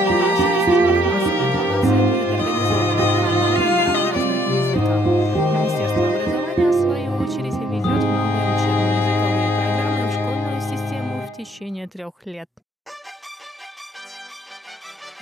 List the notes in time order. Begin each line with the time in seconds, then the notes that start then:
Already playing: F3 G3 A#3 G4
0.07 F4 A#5
0.39 D4
0.67 F4
0.82 F2
0.96 A#4
1.11 G3
1.26 D#4
1.40 C3
1.54 D4
1.68 G2
1.83 G#2 C3 G#3 C4 F4 C5
2.27 G#2
2.39 D#4 D#5
2.56 G#2
2.70 G#4
2.98 G#2 G4 D#5
3.27 G#2 D#5
3.56 D#4 F5 D#7
3.87 D4
3.95 D#5
4.14 C4 D5
4.46 C3
4.74 G#2 G#3 D#4 C5
5.05 F4
5.35 D#3 G4
5.66 D#3
5.81 G#2
5.96 F4
6.27 D#4
6.57 F4
6.74 G2
7.05 G#2
7.20 D#4
7.36 C3
7.53 C4
7.68 G#2
7.84 G#2 C3 G#3 D#4 G#4 G5 D#6
7.88 C4 D#4
7.96 G#4